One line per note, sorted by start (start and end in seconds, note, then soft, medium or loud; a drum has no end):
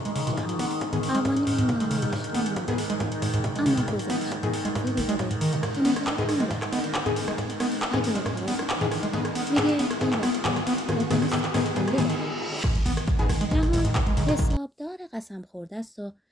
0.00 12.20 G#2 medium
0.00 12.20 D#3 medium
0.00 riser medium
0.05 0.11 G#3 medium
0.05 closed hi-hat medium
0.15 0.22 C#3 medium
0.15 open hi-hat loud
0.27 0.30 B2 medium
0.27 closed hi-hat medium
0.37 0.44 G#2 medium
0.37 kick loud
0.37 closed hi-hat medium
0.49 closed hi-hat medium
0.59 0.66 B3 loud
0.59 kick medium
0.59 open hi-hat loud
0.71 open hi-hat medium
0.81 kick loud
0.81 closed hi-hat medium
0.93 0.98 G#2 loud
0.93 0.98 D#3 medium
0.93 0.98 B3 medium
0.93 0.98 G#4 medium
0.93 closed hi-hat medium
1.03 open hi-hat loud
1.15 1.18 G#3 loud
1.15 closed hi-hat medium
1.25 1.35 G#2 loud
1.25 kick loud
1.25 closed hi-hat medium
1.36 closed hi-hat medium
1.47 1.53 G#2 medium
1.47 open hi-hat loud
1.58 1.64 G#2 loud
1.58 closed hi-hat medium
1.69 1.73 B2 loud
1.69 kick loud
1.69 closed hi-hat medium
1.80 1.86 G#3 medium
1.80 closed hi-hat medium
1.91 1.97 C#3 medium
1.91 open hi-hat loud
2.02 2.06 B2 medium
2.02 closed hi-hat medium
2.13 2.19 G#2 medium
2.13 kick loud
2.13 closed hi-hat medium
2.24 closed hi-hat medium
2.34 2.41 B3 loud
2.34 open hi-hat loud
2.46 closed hi-hat medium
2.56 kick loud
2.56 closed hi-hat medium
2.68 2.74 G#2 loud
2.68 2.73 D#3 loud
2.68 2.73 B3 medium
2.68 2.73 G#4 loud
2.68 closed hi-hat medium
2.78 open hi-hat loud
2.90 2.93 G#3 loud
2.90 closed hi-hat medium
3.00 3.10 G#2 loud
3.00 kick loud
3.00 closed hi-hat medium
3.12 closed hi-hat medium
3.22 3.28 G#2 medium
3.22 kick medium
3.22 open hi-hat loud
3.34 3.39 G#2 loud
3.34 closed hi-hat medium
3.44 3.48 B2 loud
3.44 kick loud
3.44 closed hi-hat medium
3.55 3.61 G#3 medium
3.55 closed hi-hat medium
3.66 3.72 C#3 medium
3.66 open hi-hat loud
3.77 3.81 B2 medium
3.77 closed hi-hat medium
3.88 3.94 G#2 medium
3.88 kick loud
3.88 closed hi-hat medium
3.99 closed hi-hat medium
4.10 4.16 B3 loud
4.10 kick medium
4.10 open hi-hat loud
4.21 open hi-hat medium
4.32 kick loud
4.32 closed hi-hat medium
4.43 4.49 G#2 loud
4.43 4.48 D#3 medium
4.43 4.48 B3 medium
4.43 4.48 G#4 medium
4.43 closed hi-hat medium
4.54 open hi-hat loud
4.65 4.68 G#3 loud
4.65 closed hi-hat medium
4.75 4.85 G#2 loud
4.75 kick loud
4.75 closed hi-hat medium
4.87 closed hi-hat medium
4.97 5.01 G#1 medium
4.97 open hi-hat loud
5.09 5.15 G#3 medium
5.09 closed hi-hat medium
5.19 5.23 G#2 loud
5.19 kick loud
5.19 closed hi-hat medium
5.31 5.36 G#2 medium
5.31 closed hi-hat medium
5.41 5.54 D#3 loud
5.41 open hi-hat loud
5.53 5.56 G#2 medium
5.53 closed hi-hat medium
5.63 5.69 G#2 medium
5.63 kick loud
5.63 cross-stick medium
5.63 closed hi-hat medium
5.63 ride medium
5.75 closed hi-hat medium
5.85 5.91 B3 medium
5.85 open hi-hat loud
5.85 ride medium
5.96 cross-stick medium
5.96 closed hi-hat medium
6.07 kick loud
6.07 clap loud
6.07 closed hi-hat medium
6.07 ride medium
6.18 6.24 G#2 medium
6.18 6.23 D#3 medium
6.18 6.23 B3 medium
6.18 6.23 G#4 loud
6.18 closed hi-hat medium
6.29 cross-stick medium
6.29 open hi-hat loud
6.29 ride medium
6.40 6.44 G#3 medium
6.40 closed hi-hat medium
6.51 6.57 G#2 medium
6.51 kick loud
6.51 closed hi-hat medium
6.51 ride medium
6.62 cross-stick medium
6.62 clap soft
6.62 closed hi-hat medium
6.72 6.79 B3 medium
6.72 kick medium
6.72 open hi-hat loud
6.72 ride medium
6.84 closed hi-hat medium
6.94 kick loud
6.94 cross-stick medium
6.94 clap loud
6.94 closed hi-hat medium
7.06 7.12 G#2 loud
7.06 7.11 D#3 medium
7.06 7.11 B3 medium
7.06 7.11 G#4 loud
7.06 closed hi-hat medium
7.16 open hi-hat loud
7.16 ride medium
7.28 7.31 G#3 loud
7.28 cross-stick medium
7.28 closed hi-hat medium
7.38 7.45 G#2 medium
7.38 kick loud
7.38 closed hi-hat medium
7.38 ride medium
7.50 closed hi-hat medium
7.60 7.66 B3 loud
7.60 kick medium
7.60 cross-stick medium
7.60 open hi-hat loud
7.60 ride medium
7.72 open hi-hat medium
7.82 kick loud
7.82 clap loud
7.82 closed hi-hat medium
7.82 ride medium
7.93 7.99 G#2 loud
7.93 7.99 D#3 loud
7.93 7.99 B3 medium
7.93 7.99 G#4 loud
7.93 cross-stick medium
7.93 closed hi-hat medium
8.04 open hi-hat loud
8.04 ride medium
8.15 8.19 G#3 medium
8.15 closed hi-hat medium
8.26 8.32 G#2 medium
8.26 kick loud
8.26 cross-stick medium
8.26 closed hi-hat medium
8.26 ride medium
8.37 closed hi-hat medium
8.48 8.54 B3 loud
8.48 open hi-hat loud
8.48 ride medium
8.59 cross-stick medium
8.59 closed hi-hat medium
8.70 kick loud
8.70 clap loud
8.70 closed hi-hat medium
8.70 ride medium
8.81 8.87 G#2 loud
8.81 8.86 D#3 loud
8.81 8.86 B3 medium
8.81 8.86 G#4 loud
8.81 closed hi-hat medium
8.91 cross-stick medium
8.91 open hi-hat loud
8.91 ride medium
9.03 9.06 G#3 loud
9.03 closed hi-hat medium
9.13 9.20 G#2 medium
9.13 9.19 D#3 loud
9.13 9.19 B3 medium
9.13 9.19 G#4 loud
9.13 kick loud
9.13 closed hi-hat medium
9.13 ride medium
9.25 cross-stick medium
9.25 closed hi-hat medium
9.35 9.42 B3 loud
9.35 open hi-hat loud
9.35 ride medium
9.47 closed hi-hat medium
9.57 9.64 G#2 medium
9.57 9.63 D#3 medium
9.57 9.63 B3 medium
9.57 9.63 G#4 loud
9.57 kick loud
9.57 cross-stick medium
9.57 clap loud
9.57 closed hi-hat medium
9.57 ride medium
9.69 closed hi-hat medium
9.79 9.85 B3 loud
9.79 open hi-hat loud
9.79 ride medium
9.91 cross-stick medium
9.91 closed hi-hat medium
10.01 10.07 G#2 medium
10.01 10.07 D#3 loud
10.01 10.07 B3 medium
10.01 10.07 G#4 loud
10.01 kick loud
10.01 closed hi-hat medium
10.01 ride medium
10.13 clap soft
10.13 closed hi-hat medium
10.23 10.29 B3 loud
10.23 kick medium
10.23 cross-stick medium
10.23 open hi-hat loud
10.23 ride medium
10.34 closed hi-hat medium
10.45 10.51 G#2 medium
10.45 10.50 D#3 loud
10.45 10.50 B3 medium
10.45 10.50 G#4 loud
10.45 kick loud
10.45 clap loud
10.45 closed hi-hat medium
10.56 cross-stick medium
10.56 closed hi-hat medium
10.67 10.73 B3 loud
10.67 open hi-hat loud
10.67 ride medium
10.78 closed hi-hat medium
10.89 10.95 G#2 medium
10.89 10.94 D#3 loud
10.89 10.94 B3 medium
10.89 10.94 G#4 loud
10.89 kick loud
10.89 cross-stick medium
10.89 closed hi-hat medium
10.89 ride medium
11.00 closed hi-hat medium
11.10 11.17 G#2 medium
11.10 11.16 D#3 loud
11.10 11.16 B3 medium
11.10 11.16 G#4 loud
11.10 kick medium
11.10 open hi-hat loud
11.10 ride medium
11.22 cross-stick medium
11.22 open hi-hat medium
11.32 11.39 G#2 medium
11.32 11.38 D#3 loud
11.32 11.38 B3 medium
11.32 11.38 G#4 loud
11.32 kick loud
11.32 clap loud
11.32 closed hi-hat medium
11.32 ride medium
11.44 clap soft
11.44 closed hi-hat medium
11.54 11.61 G#2 medium
11.54 11.60 D#3 loud
11.54 11.60 B3 medium
11.54 11.60 G#4 loud
11.54 cross-stick medium
11.54 open hi-hat loud
11.54 ride medium
11.66 closed hi-hat medium
11.76 11.82 G#2 medium
11.76 11.82 D#3 loud
11.76 11.82 B3 medium
11.76 11.82 G#4 loud
11.76 kick loud
11.76 closed hi-hat medium
11.76 ride medium
11.76 reverse cymbal medium
11.88 cross-stick medium
11.88 closed hi-hat medium
11.98 12.04 G#2 medium
11.98 12.04 D#3 loud
11.98 12.04 B3 medium
11.98 12.04 G#4 loud
11.98 open hi-hat loud
11.98 ride medium
12.10 closed hi-hat medium
12.64 12.70 G#2 medium
12.64 14.57 G#2 medium
12.64 14.57 D#3 medium
12.64 kick loud
12.64 cross-stick medium
12.64 closed hi-hat medium
12.64 crash loud
12.64 ride medium
12.75 12.85 G#1 medium
12.75 closed hi-hat medium
12.86 12.97 G#1 loud
12.86 12.92 B3 loud
12.86 open hi-hat loud
12.86 ride medium
12.97 cross-stick medium
12.97 closed hi-hat medium
13.08 kick loud
13.08 closed hi-hat medium
13.08 ride medium
13.19 13.29 G#1 medium
13.19 13.25 G#2 loud
13.19 13.24 D#3 loud
13.19 13.24 B3 loud
13.19 13.24 G#4 loud
13.19 closed hi-hat medium
13.29 13.41 G#1 loud
13.29 cross-stick medium
13.29 open hi-hat loud
13.29 ride medium
13.41 13.44 G#3 loud
13.41 closed hi-hat medium
13.51 13.61 G#2 loud
13.51 kick loud
13.51 closed hi-hat medium
13.51 ride medium
13.63 13.73 G#1 medium
13.63 cross-stick medium
13.63 closed hi-hat medium
13.73 13.85 G#1 loud
13.73 13.80 G#2 medium
13.73 open hi-hat loud
13.73 ride medium
13.85 13.90 G#2 loud
13.85 closed hi-hat medium
13.95 13.99 B2 loud
13.95 kick loud
13.95 cross-stick medium
13.95 clap loud
13.95 closed hi-hat medium
13.95 ride medium
14.07 14.16 G#1 medium
14.07 14.12 G#3 medium
14.07 closed hi-hat medium
14.17 14.28 G#1 loud
14.17 14.23 C#3 medium
14.17 open hi-hat loud
14.17 ride medium
14.28 14.32 B2 medium
14.28 cross-stick medium
14.28 closed hi-hat medium
14.39 14.45 G#2 medium
14.39 kick loud
14.39 closed hi-hat medium
14.39 ride medium
14.50 14.57 G#1 medium
14.50 closed hi-hat medium